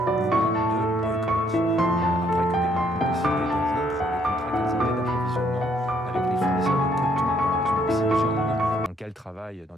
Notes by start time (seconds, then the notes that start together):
Already playing: B2 F#4 D5 F#5 B5
0.07 F#3 D5
0.32 A2 C#6
0.55 A5
0.80 A4
1.03 E5
1.28 C#6
1.54 E3 E5
1.78 F2 C6
2.03 A5
2.28 A4
2.54 G5
2.76 C6
3.01 C3 G5
3.24 D2 D6
3.50 A5
3.75 A4
4.00 F#5
4.25 D6
4.53 A2 F#5
4.80 B2 D6
5.08 B5
5.36 B4
5.61 F#5
5.88 D6
6.15 F#3 F#5
6.41 F#2 G#5
6.54 A4
6.66 C#3 C#6
6.79 G#5
6.92 A5
7.03 G#5
7.16 C#6
7.28 G#5
7.39 C#6
7.52 G#5
7.65 C#6
7.76 A4
7.88 A2 E5
8.00 A4
8.11 E3 C#6
8.24 E5
8.37 F#5
8.48 E5
8.60 C#6
8.71 E5